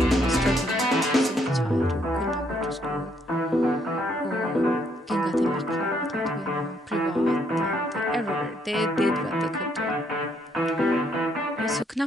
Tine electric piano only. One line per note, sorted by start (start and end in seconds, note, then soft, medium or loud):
1.70 1.81 B3 medium
1.70 1.81 E4 medium
1.70 1.81 G4 medium
1.70 1.81 B4 medium
3.52 3.68 B3 medium
3.52 3.68 E4 medium
3.52 3.68 G4 medium
3.52 3.68 B4 medium
4.55 4.70 B3 medium
4.55 4.70 E4 medium
4.55 4.70 G4 medium
4.55 4.70 B4 medium
5.34 5.44 B3 medium
5.34 5.44 E4 medium
5.34 5.44 G4 medium
5.34 5.44 B4 medium
7.15 7.32 B3 medium
7.15 7.32 E4 medium
7.15 7.32 G4 medium
7.15 7.32 B4 medium
8.97 9.08 B3 medium
8.97 9.08 E4 medium
8.97 9.08 G4 medium
8.97 9.08 B4 medium
10.79 10.95 B3 medium
10.79 10.95 E4 medium
10.79 10.95 G4 medium
10.79 10.95 B4 medium